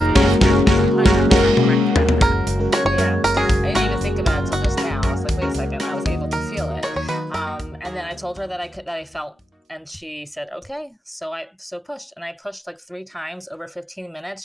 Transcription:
Already playing: overdriven electric guitar D#3 A#3 D#4, analog synth pad F#3 D#4, clean electric guitar A#3, fm electric piano D#4 F4 F#4 G#4 A#5, five-string banjo A#4
0.15 fingered electric bass F#1, analog synth pad C#3 F#3 G#3 A#3 F#4, overdriven electric guitar F#3 C#4 F#4, fm electric piano G#3 A#3 C#4 F#4 A#4, analog polysynth C#4 F#4 A#4, kick, snare, crash
0.40 fingered electric bass F#1, overdriven electric guitar F#3 C#4 F#4, fm electric piano G#3 A#3 C#4 F#4 A#4, analog polysynth C#4 F#4 A#4, kick, snare
0.66 fingered electric bass F#1, overdriven electric guitar F#3 C#4 F#4, fm electric piano G#3 A#3 C#4 F#4 A#4, analog polysynth C#4 F#4 A#4, kick, snare
1.04 fingered electric bass F#1, overdriven electric guitar F#3 C#4 F#4, fm electric piano G#3 A#3 C#4 F#4 A#4, analog polysynth C#4 F#4 A#4, kick, snare
1.30 fingered electric bass F#1, overdriven electric guitar F#3 C#4 F#4, fm electric piano G#3 A#3 C#4 F#4 A#4, analog polysynth C#4 F#4 A#4, kick, snare, crash
1.57 mid tom
1.96 floor tom
2.09 floor tom
2.21 fingered electric bass F#1, analog synth pad C#3 F#3 G#3 A#3 F#4, fm electric piano G#3 C#4 F#4 A#4, five-string banjo A#4, kick, closed hi-hat
2.47 fingered electric bass F#1, closed hi-hat
2.59 fm electric piano G#3 C#4 F#4 A#4
2.72 analog polysynth C#4 F#4 A#4, five-string banjo C#5, cross-stick, closed hi-hat
2.85 fingered electric bass F#1, five-string banjo C#5
2.98 fingered electric bass F#2, fm electric piano G#3 C#4 F#4 A#4, analog polysynth C#4 F#4 A#4, closed hi-hat
3.24 fingered electric bass F#1, five-string banjo A#4, closed hi-hat
3.36 fm electric piano G#3 C#4 F#4 A#4, analog polysynth C#4 F#4 A#4, five-string banjo G#4
3.49 fingered electric bass F#1, kick, closed hi-hat
3.75 fingered electric bass G#1, analog polysynth C#4 F#4 A#4, five-string banjo F#4, cross-stick, closed hi-hat
3.88 fm electric piano G#3 C#4 F#4 A#4
4.01 fingered electric bass F1, closed hi-hat
4.26 fingered electric bass F#1, fm electric piano G#3 C#4 F#4 A#4, five-string banjo F4, kick, closed hi-hat
4.52 fingered electric bass F#1, five-string banjo F#4, closed hi-hat
4.64 fm electric piano G#3 C#4 F#4 A#4, kick
4.77 analog polysynth C#4 F#4 A#4, cross-stick, closed hi-hat
4.90 fingered electric bass F#1
5.03 fingered electric bass F#2, fm electric piano G#3 C#4 F#4 A#4, analog polysynth C#4 F#4 A#4, kick, closed hi-hat
5.29 fingered electric bass D#2, kick, closed hi-hat
5.42 fm electric piano G#3 C#4 F#4 A#4, analog polysynth C#4 F#4 A#4
5.54 fingered electric bass C#2, closed hi-hat
5.80 analog polysynth C#4 F#4 A#4, cross-stick, closed hi-hat
5.93 fm electric piano G#3 C#4 F#4 A#4
6.05 fingered electric bass D#2, fm electric piano D#3 A#3 D#4 F#4 D#5, analog synth pad D#4, kick, closed hi-hat
6.31 five-string banjo A#4, closed hi-hat
6.57 fingered electric bass D#2, closed hi-hat
6.69 fm electric piano A#3 D#4 F#4 D#5
6.83 analog polysynth D#4 F#4 A#4, five-string banjo C#5, cross-stick, closed hi-hat
6.96 fingered electric bass D#2, five-string banjo C#5
7.08 fingered electric bass D#3, fm electric piano A#3 D#4 F#4 D#5, analog polysynth A#3 D#4 F#4, five-string banjo B4, closed hi-hat
7.34 fingered electric bass F#2, five-string banjo A#4, closed hi-hat
7.46 fm electric piano A#3 D#4 F#4 D#5, analog polysynth A#3 D#4 F#4
7.60 fingered electric bass D#2, kick, closed hi-hat
7.85 fingered electric bass D#2, analog polysynth A#3 D#4 F#4, five-string banjo G#4, cross-stick, closed hi-hat
7.98 fm electric piano A#3 D#4 F#4 D#5
8.10 fingered electric bass D2, fm electric piano D#3, closed hi-hat
8.36 fingered electric bass D#2, fm electric piano A#3 D#4 F#4 D#5, five-string banjo F#4, kick, closed hi-hat
8.62 fingered electric bass D#2, closed hi-hat
8.75 fm electric piano A#3 D#4 F#4 D#5, kick
8.87 analog polysynth A#3 D#4 F#4, cross-stick, closed hi-hat
9.00 fingered electric bass D#2
9.13 fingered electric bass D#3, fm electric piano A#3 D#4 F#4 D#5, analog polysynth A#3 D#4 F#4, kick, closed hi-hat
9.39 fingered electric bass F#2, kick, closed hi-hat
9.51 fm electric piano A#3 D#4 F#4 D#5, analog polysynth A#3 D#4 F#4
9.64 muted fingered electric bass stroke, closed hi-hat
9.77 fingered electric bass D#2
9.90 analog polysynth A#3 D#4 F#4, high tom
10.03 fingered electric bass C#2, fm electric piano A#3 D#4 F#4 D#5, mid tom
10.16 fingered electric bass C#2, mid tom
10.29 fingered electric bass D2, floor tom

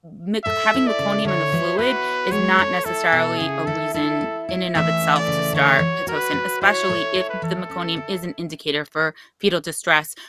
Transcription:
0.44 steel-string acoustic guitar A2 A4, trumpet E5
0.74 steel-string acoustic guitar E4
0.87 trumpet D5
0.99 steel-string acoustic guitar C#3
1.25 steel-string acoustic guitar D3, trumpet C#5
1.52 steel-string acoustic guitar E3 B3 E4 F#4
1.78 steel-string acoustic guitar F#4, trumpet B4
2.31 steel-string acoustic guitar G#3, trumpet C#5
2.59 steel-string acoustic guitar A4, muted steel-string acoustic guitar stroke
2.85 steel-string acoustic guitar E4, trumpet A4
3.12 steel-string acoustic guitar B2
3.38 steel-string acoustic guitar C#3, trumpet G#4
3.66 steel-string acoustic guitar D3 E4, trumpet A4
3.94 steel-string acoustic guitar E4, trumpet A4
4.21 steel-string acoustic guitar A3
4.49 steel-string acoustic guitar E4
4.75 steel-string acoustic guitar A2 E3 A3 E4 A4, trumpet E5
5.01 steel-string acoustic guitar C#4
5.16 steel-string acoustic guitar E4, trumpet D5
5.28 steel-string acoustic guitar C#3
5.53 steel-string acoustic guitar D3, trumpet C#5
5.79 steel-string acoustic guitar E3 F#4
6.07 steel-string acoustic guitar F#4, trumpet B4
6.34 steel-string acoustic guitar B3
6.61 steel-string acoustic guitar E4, trumpet C#5
6.90 steel-string acoustic guitar A2 A4
7.15 steel-string acoustic guitar E4
7.29 trumpet B4
7.42 steel-string acoustic guitar E3, trumpet A4
7.70 steel-string acoustic guitar C#4
7.96 steel-string acoustic guitar D3 E4
8.23 steel-string acoustic guitar E4
8.49 steel-string acoustic guitar A3
8.76 steel-string acoustic guitar E4

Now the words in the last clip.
having meconium in the fluid is not necessarily a reason in and of itself to start pitocin especially if the meconium is an indicator for fetal distress.